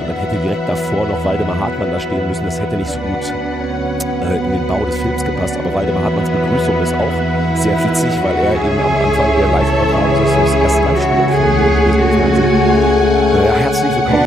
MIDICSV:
0, 0, Header, 1, 10, 480
1, 0, Start_track
1, 0, Key_signature, 3, "minor"
1, 0, Tempo, 705882
1, 44, Time_signature, 4, 2, 24, 8
1, 6283, Tempo, 692042
1, 9760, End_track
2, 0, Start_track
2, 0, Title_t, "Cor anglais"
2, 0, Program_c, 0, 69
2, 48, Note_on_c, 0, 78, 60
2, 1934, Note_off_c, 0, 78, 0
2, 1959, Note_on_c, 0, 78, 57
2, 2717, Note_off_c, 0, 78, 0
2, 2920, Note_on_c, 0, 78, 64
2, 3850, Note_off_c, 0, 78, 0
2, 3873, Note_on_c, 0, 78, 69
2, 5776, Note_off_c, 0, 78, 0
2, 5802, Note_on_c, 0, 76, 82
2, 7689, Note_off_c, 0, 76, 0
2, 7721, Note_on_c, 0, 78, 89
2, 9760, Note_off_c, 0, 78, 0
2, 9760, End_track
3, 0, Start_track
3, 0, Title_t, "Violin section"
3, 0, Program_c, 1, 48
3, 0, Note_on_c, 1, 78, 55
3, 1932, Note_off_c, 1, 78, 0
3, 1956, Note_on_c, 1, 78, 65
3, 5776, Note_off_c, 1, 78, 0
3, 5801, Note_on_c, 1, 76, 85
3, 7689, Note_off_c, 1, 76, 0
3, 7717, Note_on_c, 1, 80, 95
3, 9612, Note_off_c, 1, 80, 0
3, 9637, Note_on_c, 1, 78, 93
3, 9760, Note_off_c, 1, 78, 0
3, 9760, End_track
4, 0, Start_track
4, 0, Title_t, "Violin section"
4, 0, Program_c, 2, 48
4, 0, Note_on_c, 2, 76, 50
4, 1933, Note_off_c, 2, 76, 0
4, 1960, Note_on_c, 2, 78, 62
4, 3850, Note_off_c, 2, 78, 0
4, 3879, Note_on_c, 2, 76, 72
4, 7692, Note_off_c, 2, 76, 0
4, 7724, Note_on_c, 2, 78, 96
4, 9760, Note_off_c, 2, 78, 0
4, 9760, End_track
5, 0, Start_track
5, 0, Title_t, "Flute section"
5, 0, Program_c, 3, 73
5, 32, Note_on_c, 3, 71, 71
5, 1774, Note_off_c, 3, 71, 0
5, 1949, Note_on_c, 3, 74, 72
5, 2434, Note_on_c, 3, 73, 66
5, 2437, Note_off_c, 3, 74, 0
5, 2906, Note_off_c, 3, 73, 0
5, 2917, Note_on_c, 3, 71, 81
5, 3636, Note_off_c, 3, 71, 0
5, 3641, Note_on_c, 3, 74, 74
5, 3874, Note_on_c, 3, 71, 91
5, 3879, Note_off_c, 3, 74, 0
5, 4900, Note_off_c, 3, 71, 0
5, 5088, Note_on_c, 3, 76, 88
5, 5556, Note_off_c, 3, 76, 0
5, 5564, Note_on_c, 3, 78, 97
5, 5798, Note_on_c, 3, 80, 102
5, 5804, Note_off_c, 3, 78, 0
5, 6511, Note_on_c, 3, 81, 102
5, 6516, Note_off_c, 3, 80, 0
5, 6749, Note_off_c, 3, 81, 0
5, 6758, Note_on_c, 3, 80, 104
5, 7473, Note_on_c, 3, 78, 102
5, 7477, Note_off_c, 3, 80, 0
5, 7709, Note_on_c, 3, 80, 110
5, 7711, Note_off_c, 3, 78, 0
5, 8196, Note_off_c, 3, 80, 0
5, 8196, Note_on_c, 3, 78, 91
5, 8915, Note_off_c, 3, 78, 0
5, 9636, Note_on_c, 3, 74, 106
5, 9760, Note_off_c, 3, 74, 0
5, 9760, End_track
6, 0, Start_track
6, 0, Title_t, "Clarinet"
6, 0, Program_c, 4, 71
6, 43, Note_on_c, 4, 76, 58
6, 1961, Note_on_c, 4, 71, 61
6, 1971, Note_off_c, 4, 76, 0
6, 2733, Note_off_c, 4, 71, 0
6, 2924, Note_on_c, 4, 71, 69
6, 3852, Note_off_c, 4, 71, 0
6, 3886, Note_on_c, 4, 71, 80
6, 5783, Note_off_c, 4, 71, 0
6, 5810, Note_on_c, 4, 73, 86
6, 9641, Note_on_c, 4, 71, 90
6, 9651, Note_off_c, 4, 73, 0
6, 9760, Note_off_c, 4, 71, 0
6, 9760, End_track
7, 0, Start_track
7, 0, Title_t, "Viola section"
7, 0, Program_c, 5, 48
7, 40, Note_on_c, 5, 71, 46
7, 3848, Note_off_c, 5, 71, 0
7, 3878, Note_on_c, 5, 71, 63
7, 5779, Note_off_c, 5, 71, 0
7, 5798, Note_on_c, 5, 73, 73
7, 7715, Note_off_c, 5, 73, 0
7, 7715, Note_on_c, 5, 57, 85
7, 9610, Note_off_c, 5, 57, 0
7, 9643, Note_on_c, 5, 71, 73
7, 9760, Note_off_c, 5, 71, 0
7, 9760, End_track
8, 0, Start_track
8, 0, Title_t, "Cello section"
8, 0, Program_c, 6, 48
8, 41, Note_on_c, 6, 59, 73
8, 1931, Note_off_c, 6, 59, 0
8, 1955, Note_on_c, 6, 62, 74
8, 2430, Note_off_c, 6, 62, 0
8, 2442, Note_on_c, 6, 61, 75
8, 2918, Note_on_c, 6, 59, 76
8, 2919, Note_off_c, 6, 61, 0
8, 3633, Note_on_c, 6, 62, 84
8, 3636, Note_off_c, 6, 59, 0
8, 3875, Note_off_c, 6, 62, 0
8, 3876, Note_on_c, 6, 59, 99
8, 5088, Note_off_c, 6, 59, 0
8, 5088, Note_on_c, 6, 64, 98
8, 5556, Note_off_c, 6, 64, 0
8, 5566, Note_on_c, 6, 66, 102
8, 5802, Note_on_c, 6, 68, 120
8, 5805, Note_off_c, 6, 66, 0
8, 6517, Note_on_c, 6, 69, 115
8, 6519, Note_off_c, 6, 68, 0
8, 6752, Note_on_c, 6, 68, 112
8, 6757, Note_off_c, 6, 69, 0
8, 7474, Note_off_c, 6, 68, 0
8, 7477, Note_on_c, 6, 66, 111
8, 7712, Note_on_c, 6, 68, 126
8, 7718, Note_off_c, 6, 66, 0
8, 8188, Note_off_c, 6, 68, 0
8, 8199, Note_on_c, 6, 66, 111
8, 8917, Note_off_c, 6, 66, 0
8, 9632, Note_on_c, 6, 62, 127
8, 9760, Note_off_c, 6, 62, 0
8, 9760, End_track
9, 0, Start_track
9, 0, Title_t, "French horn section"
9, 0, Program_c, 7, 60
9, 0, Note_on_c, 7, 54, 49
9, 0, Note_on_c, 7, 64, 46
9, 1934, Note_off_c, 7, 54, 0
9, 1936, Note_off_c, 7, 64, 0
9, 1955, Note_on_c, 7, 54, 57
9, 1955, Note_on_c, 7, 59, 62
9, 3847, Note_off_c, 7, 59, 0
9, 3875, Note_on_c, 7, 64, 66
9, 5682, Note_off_c, 7, 54, 0
9, 5682, Note_off_c, 7, 64, 0
9, 5798, Note_on_c, 7, 52, 96
9, 5798, Note_on_c, 7, 64, 96
9, 7687, Note_off_c, 7, 52, 0
9, 7687, Note_off_c, 7, 64, 0
9, 7714, Note_on_c, 7, 57, 93
9, 7715, Note_on_c, 7, 68, 97
9, 9610, Note_off_c, 7, 57, 0
9, 9610, Note_off_c, 7, 68, 0
9, 9632, Note_on_c, 7, 59, 96
9, 9632, Note_on_c, 7, 66, 98
9, 9760, Note_off_c, 7, 59, 0
9, 9760, Note_off_c, 7, 66, 0
9, 9760, End_track
10, 0, Start_track
10, 0, Title_t, "Double bass section"
10, 0, Program_c, 8, 48
10, 41, Note_on_c, 8, 40, 51
10, 1955, Note_on_c, 8, 38, 62
10, 1958, Note_off_c, 8, 40, 0
10, 3847, Note_off_c, 8, 38, 0
10, 3875, Note_on_c, 8, 40, 75
10, 5777, Note_off_c, 8, 40, 0
10, 5800, Note_on_c, 8, 37, 83
10, 9637, Note_on_c, 8, 38, 92
10, 9638, Note_off_c, 8, 37, 0
10, 9760, Note_off_c, 8, 38, 0
10, 9760, End_track
0, 0, End_of_file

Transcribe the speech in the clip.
und dann hätte direkt davor noch Waldemar Hartmann da stehen müssen. Das hätte nicht so gut äh, in den Bau des Films gepasst, aber Waldemar Hartmanns Begrüßung ist auch sehr witzig, weil er eben am Anfang der Live-Übertragung gesagt hat, glaube ich, das erste Live-Spiel auch von Union gewesen im Fernsehen. Äh, ja, herzlich willkommen,